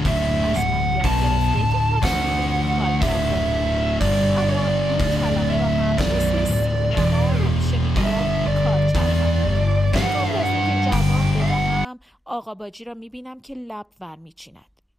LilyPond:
<<
  \new Staff \with { instrumentName = "Lead electric guitar" } { \time 4/4 \key d \major \tempo 4 = 61 e''8 fis''8 a''4 fis''4 e''4 | d''8 d''4 e''8 d''4. r8 | e''8 d''4. fis''8 fis''8 g''8 fis''8 | }
  \new Staff \with { instrumentName = "Distorted electric guitar" } { \clef bass \time 4/4 \key d \major <d, a, d>8 <d, a,>8 <b, fis b>8 <d, a,>8 <d a d'>4 <d, a, d>4 | <g, d g>4 <d, a, d>4 <b,, fis, b,>8 <d, a,>8 <e, b, e>4 | <g, d g>8 <g, d>8 <e b e'>8 <g, d>8 <g d' g'>4 <g, d g>4 | }
  \new Staff \with { instrumentName = "Distorted electric guitar" } { \clef bass \time 4/4 \key d \major <d, a, d>8 <d, a,>8 <b, fis b>8 <d, a,>8 <d a d'>4 <d, a, d>4 | <g, d g>4 <d, a, d>4 <b,, fis, b,>8 <d, a,>8 <e, b, e>4 | <g, d g>8 <g, d>8 <e b e'>8 <g, d>8 <g d' g'>4 <g, d g>4 | }
  \new Staff \with { instrumentName = "Picked electric bass" } { \clef bass \time 4/4 \key d \major d,,8 d,,8 b,,8 d,,8 d,4 d,,4 | g,,4 d,,4 b,,,8 d,,8 e,,4 | g,,8 g,,8 e,8 g,,8 g,4 g,,4 | }
  \new DrumStaff \with { instrumentName = "Drums" } \drummode { \time 4/4 <hho bd>4 <hho bd>4 <hho bd sn>4 <hho bd>4 | <hho bd>4 <hho bd>4 <hho bd sn>4 <hho bd>4 | <hho bd>4 <hho bd>4 <hho bd sn>4 <hho bd>4 | }
>>